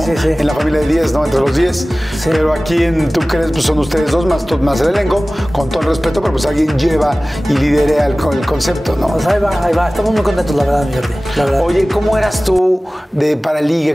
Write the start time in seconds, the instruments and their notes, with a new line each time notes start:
Already playing: analog synth bass A1, synth drone A2 E3
0.06 synth arpeggio sound A3, closed hi-hat, mid tom
0.17 analog polysynth E3 A3 A4, synth arpeggio sound G3, kick, closed hi-hat
0.38 analog synth bass A1, synth arpeggio sound A3, mid tom, open hi-hat
0.49 analog polysynth E3 A3 A4, synth arpeggio sound A3, closed hi-hat
0.60 synth arpeggio sound A3, kick, clap, closed hi-hat
0.71 analog synth bass A1, synth arpeggio sound G3, mid tom
0.82 analog synth bass G1, analog polysynth E3 A3 A4, kick, open hi-hat
0.93 synth arpeggio sound A3, closed hi-hat
1.04 synth arpeggio sound A3, kick, clap, closed hi-hat, mid tom
1.14 synth arpeggio sound A3
1.25 analog synth bass A1, analog polysynth E3 A3 A4, synth arpeggio sound A3, open hi-hat
1.36 synth arpeggio sound B3, closed hi-hat, mid tom
1.47 synth arpeggio sound A3, kick, clap, closed hi-hat
1.58 analog polysynth E3 A3 A4, synth arpeggio sound B3
1.69 analog synth bass E2, mid tom, open hi-hat
1.80 synth arpeggio sound C4, closed hi-hat
1.90 synth drone A2 E3, analog polysynth E3 A3 A4, synth arpeggio sound A3, kick, closed hi-hat
2.01 synth arpeggio sound A3
2.12 analog synth bass A1, synth arpeggio sound G3, mid tom, open hi-hat
2.23 analog polysynth E3 A3 A4, closed hi-hat
2.34 synth arpeggio sound A3, kick, clap, closed hi-hat
2.45 analog synth bass A1, synth arpeggio sound A3, mid tom
2.56 analog synth bass G1, analog polysynth E3 A3 A4, synth arpeggio sound A3, open hi-hat
2.67 synth arpeggio sound G3, closed hi-hat
2.77 kick, clap, closed hi-hat, mid tom
2.88 synth arpeggio sound A3
2.99 analog synth bass A1, analog polysynth E3 A3 A4, synth arpeggio sound A3, open hi-hat
3.10 synth arpeggio sound A3, closed hi-hat, mid tom
3.21 synth arpeggio sound G3, kick, clap, closed hi-hat
3.32 analog polysynth E3 A3 A4
3.43 analog synth bass A1, synth arpeggio sound A3, mid tom, open hi-hat
3.54 synth arpeggio sound A3, closed hi-hat
3.64 analog polysynth E3 A3 A4, synth arpeggio sound A3, kick, closed hi-hat
3.75 synth arpeggio sound G3, mid tom
3.86 analog synth bass A1, open hi-hat
3.97 analog polysynth E3 A3 A4, synth arpeggio sound A3, closed hi-hat
4.08 synth arpeggio sound A3, kick, clap, closed hi-hat, mid tom
4.19 analog synth bass A1, synth arpeggio sound A3
4.30 analog synth bass G1, analog polysynth E3 A3 A4, synth arpeggio sound G3, open hi-hat
4.41 closed hi-hat, mid tom
4.51 synth arpeggio sound A3, kick, clap, closed hi-hat
4.62 synth arpeggio sound A3
4.73 analog synth bass A1, analog polysynth E3 A3 A4, synth arpeggio sound A3, mid tom, open hi-hat
4.84 synth arpeggio sound G3, closed hi-hat
4.95 kick, clap, closed hi-hat
5.06 analog polysynth E3 A3 A4, synth arpeggio sound A3, mid tom
5.17 analog synth bass A1, synth arpeggio sound A3, open hi-hat
5.27 synth arpeggio sound A3, closed hi-hat
5.38 analog polysynth E3 A3 A4, synth arpeggio sound G3, kick, closed hi-hat, mid tom
5.60 analog synth bass A1, synth arpeggio sound A3, open hi-hat
5.71 analog polysynth E3 A3 A4, synth arpeggio sound A3, closed hi-hat, mid tom
5.82 synth arpeggio sound A3, kick, clap, closed hi-hat
5.93 analog synth bass A1, synth arpeggio sound G3
6.04 analog synth bass G1, analog polysynth E3 A3 A4, mid tom, open hi-hat
6.14 synth arpeggio sound A3, closed hi-hat
6.25 synth arpeggio sound A3, kick, clap, closed hi-hat
6.36 synth arpeggio sound A3, mid tom
6.47 analog synth bass A1, analog polysynth E3 A3 A4, synth arpeggio sound G3, open hi-hat
6.58 closed hi-hat
6.69 synth arpeggio sound A3, kick, clap, closed hi-hat, mid tom
6.80 analog polysynth E3 A3 A4, synth arpeggio sound A3
6.91 analog synth bass A1, synth arpeggio sound A3, open hi-hat
7.01 synth arpeggio sound G3, closed hi-hat, mid tom
7.12 analog polysynth E3 A3 A4, kick, closed hi-hat
7.23 synth arpeggio sound A3
7.34 analog synth bass A1, synth arpeggio sound A3, mid tom, open hi-hat
7.45 analog polysynth E3 A3 A4, synth arpeggio sound A3, closed hi-hat
7.56 synth arpeggio sound G3, kick, clap, closed hi-hat
7.67 analog synth bass A1, mid tom
7.77 analog synth bass G1, analog polysynth E3 A3 A4, synth arpeggio sound A3, open hi-hat
7.88 synth arpeggio sound A3, closed hi-hat
7.99 synth arpeggio sound A3, kick, clap, closed hi-hat, mid tom
8.10 synth arpeggio sound G3
8.21 analog synth bass E2, synth arpeggio sound G3, open hi-hat
8.32 analog polysynth E3 A3 A4, synth arpeggio sound A3, closed hi-hat, mid tom
8.43 synth arpeggio sound A3, kick, clap, closed hi-hat
8.54 analog polysynth E3 A3 A4
8.64 analog synth bass A1, analog polysynth E3 A3 A4, synth arpeggio sound A3, mid tom, open hi-hat
8.75 synth arpeggio sound A4, closed hi-hat
8.86 analog polysynth E3 A3 A4, synth arpeggio sound A3, kick, closed hi-hat, ride
8.97 synth arpeggio sound A3
9.08 analog synth bass A1, synth arpeggio sound A3, mid tom, open hi-hat
9.19 analog polysynth E3 A3 A4, synth arpeggio sound A3, closed hi-hat
9.30 kick, clap, closed hi-hat, ride
9.40 analog synth bass A1, synth arpeggio sound A3, mid tom
9.51 analog synth bass G1, analog polysynth E3 A3 A4, synth arpeggio sound A3, open hi-hat
9.62 synth arpeggio sound A3, closed hi-hat
9.73 synth arpeggio sound A3, kick, clap, closed hi-hat, mid tom, ride
9.95 analog synth bass A1, analog polysynth E3 A3 A4, synth arpeggio sound A3, open hi-hat
10.06 synth arpeggio sound A3, closed hi-hat, mid tom
10.17 synth arpeggio sound A3, kick, clap, closed hi-hat, ride
10.28 analog polysynth E3 A3 A4, synth arpeggio sound A3
10.38 analog synth bass A1, mid tom, open hi-hat
10.49 synth arpeggio sound A3, closed hi-hat
10.60 analog polysynth E3 A3 A4, synth arpeggio sound A3, kick, closed hi-hat, ride
10.71 synth arpeggio sound A3, mid tom
10.82 analog synth bass A1, synth arpeggio sound A3, open hi-hat
10.93 analog polysynth E3 A3 A4, closed hi-hat
11.04 synth arpeggio sound A3, kick, clap, closed hi-hat, mid tom, ride
11.14 analog synth bass A1, synth arpeggio sound A3
11.25 analog synth bass G1, analog polysynth E3 A3 A4, synth arpeggio sound A3, open hi-hat
11.36 synth arpeggio sound A3, closed hi-hat, mid tom
11.47 kick, clap, closed hi-hat, ride
11.58 synth arpeggio sound A3
11.69 analog synth bass A1, analog polysynth E3 A3 A4, synth arpeggio sound A3, mid tom, open hi-hat
11.80 synth arpeggio sound A3, closed hi-hat
11.91 synth arpeggio sound A3, kick, clap, closed hi-hat, ride
12.01 analog polysynth E3 A3 A4, mid tom
12.12 analog synth bass A1, synth arpeggio sound A3, open hi-hat
12.23 synth arpeggio sound A3, closed hi-hat
12.34 analog polysynth E3 A3 A4, synth arpeggio sound A3, kick, closed hi-hat, mid tom, ride
12.45 synth arpeggio sound A3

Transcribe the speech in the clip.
sí, sí. En la familia de 10, ¿no? Entre los 10. Sí. Pero aquí en Tú crees, pues son ustedes dos más, más el elenco, con todo el respeto, pero pues alguien lleva y lidera el, el concepto, ¿no? Pues ahí va, ahí va. Estamos muy contentos, la verdad, mi Jordi. La verdad. Oye, ¿cómo eras tú de para ligue?